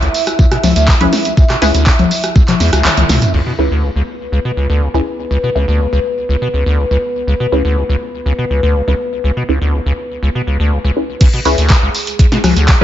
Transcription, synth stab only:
1.01 C#4 E4 G#4 B4
1.62 C#4 E4 G#4 B4
3.59 C#4 E4 G#4 B4
4.94 C#4 E4 G#4 B4
5.55 C#4 E4 G#4 B4
7.52 C#4 E4 G#4 B4
8.88 C#4 E4 G#4 B4
9.49 C#4 E4 G#4 B4
10.96 C#4 E4 G#4 B4
11.45 C#4 E4 G#4 B4

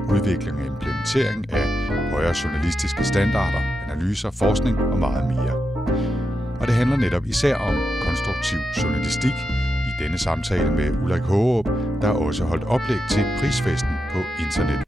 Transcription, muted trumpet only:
0.82 A4
1.18 C5
1.54 D5
1.90 B4
2.26 G4
2.62 G#4
2.98 A#4
6.62 A4
6.98 C5
7.33 D5
8.42 D#5
8.78 F5
12.75 A4
13.11 G#4
13.60 G4
14.08 G#4
14.57 A4

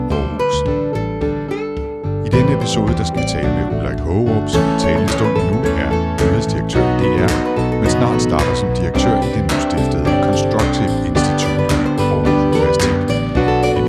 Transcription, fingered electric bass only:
0.10 D2
0.53 D2
0.66 A1
0.95 A1
1.50 G1
2.05 G1
2.32 A1
2.74 A1
2.88 E2
3.15 A1
3.43 B1
3.71 A1
4.26 G1
4.53 A1
4.95 C#2
5.36 A1
5.64 E2
5.91 E2
6.19 C#2
6.47 A1
6.74 B1
7.16 A1
7.57 B1
7.85 F#1
8.12 A1
8.40 B1
8.67 B1
8.95 C2
9.36 D2
9.78 C2
10.05 G1
10.33 G1
10.60 C2
10.89 A1
11.15 G1
11.56 F#1
11.98 G1
12.25 D2
12.53 E2
12.80 F#2
13.08 A1
13.35 B1
13.77 A1

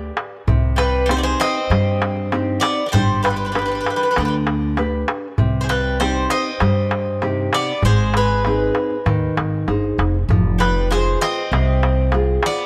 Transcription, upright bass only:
0.47 C2
1.70 G2
2.94 G1
4.17 D2
5.39 C2
6.61 G2
7.83 G#1
9.06 D#2
9.37 G#1
9.68 G1
9.98 F1
10.29 F1
11.52 C2

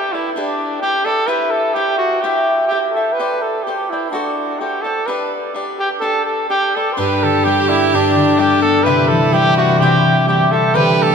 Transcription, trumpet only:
Already playing: G4
0.13 E4
0.32 D4 E4
0.81 G4
1.05 A4
1.27 B4
1.50 A4
1.73 G4
1.98 F#4
2.21 G4
2.67 G4
2.92 A4
3.13 B4
3.42 A4
3.63 G4
3.90 E4
4.10 D4
4.59 G4
4.82 A4
5.07 B4
5.79 G4
6.00 A4
6.26 A4
6.49 G4
6.75 A4
6.92 C5
6.97 B4
7.23 A4
7.44 G4
7.69 E4
7.95 D4
8.40 G4
8.62 A4
8.83 B4
9.08 A4
9.33 G4
9.57 F#4
9.79 G4
10.28 G4
10.51 A4
10.75 B4
11.02 A4

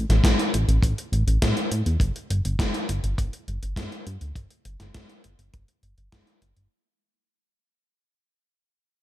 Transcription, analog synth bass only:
0.09 A1
0.24 A1
0.54 A1
0.68 A1
0.82 A1
1.12 A1
1.27 A1
1.42 A2
1.71 A2
1.86 E2
2.00 G1
2.30 G1
2.45 G1
2.59 G1
2.89 G1
3.04 G1
3.18 G1
3.48 G1
3.63 G1
3.76 G2
4.07 G2
4.21 D2
4.36 G1
4.65 G1
4.80 G1
4.95 G1
5.24 G1
5.39 G1
5.54 G1
5.83 G1
5.98 G1
6.12 G1
6.42 G1
6.56 G1

